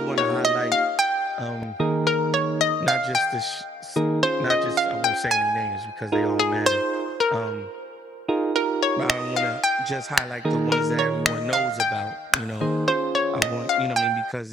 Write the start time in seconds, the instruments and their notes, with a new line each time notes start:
Already playing: synth keys A#3 D#4 F4 G4, synth pluck A#4
0.18 synth pluck C#5
0.45 synth pluck D#5
0.72 synth pluck F5
0.99 synth pluck G5
1.80 synth keys D#3 A#3 D#4 G#4 A#4
2.07 synth pluck A#4
2.34 synth pluck C#5
2.61 synth pluck D#5
2.88 synth pluck F5
3.15 synth pluck G5
3.96 synth keys D#3 A#3 D#4 G#4 A#4
4.23 synth keys C#4 F4 G#4 C5, synth pluck C5
4.50 synth pluck D#5
4.77 synth pluck F5
5.04 synth pluck G5
5.31 synth pluck G#5
6.12 synth keys D#4 F4 G#4 A#4
6.39 synth pluck G#4
6.66 synth pluck C5
7.20 synth pluck A#4
8.28 synth keys D#4 F4 G#4 A#4
8.55 synth keys D#4 F4 G4 A#4, synth pluck A#4
8.83 synth pluck C#5
9.10 synth pluck D#5, finger snap
9.36 synth pluck F5
9.64 synth pluck G5
10.18 finger snap
10.45 synth keys D#3 A#3 D#4 G#4 A#4
10.72 synth pluck A#4
10.99 synth pluck C#5
11.26 synth pluck D#5, finger snap
11.53 synth pluck F5
11.80 synth pluck G5
12.34 finger snap
12.61 synth keys D#3 A#3 D#4 G#4 C5
12.88 synth keys C#4 F4 G#4 C5, synth pluck C5
13.15 synth pluck C#5
13.42 synth pluck D#5, finger snap
13.69 synth pluck F5
13.96 synth pluck G5